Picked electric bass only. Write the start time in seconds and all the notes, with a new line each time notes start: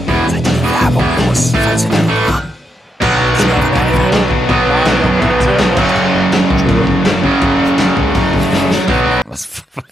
0.08 E1
0.26 E1
0.44 E1
0.81 G#1
0.99 E1
1.17 B1
1.36 G#1
1.55 A1
1.73 A2
1.91 A1
2.09 A1
3.02 B1
3.20 B1
3.39 B1
3.57 F#2
3.75 B1
4.12 B1
4.49 B1
4.67 B1
4.85 B1
5.04 F#2
5.22 B1
5.59 B1
5.77 F#1
5.95 F#1
6.14 F#1
6.31 F#1
6.50 C#2
6.69 F#1
7.04 F#1
7.42 F#1
7.59 F#1
7.78 F#1
7.97 C#2
8.16 F#1
8.52 F#1
8.88 B1
9.05 B1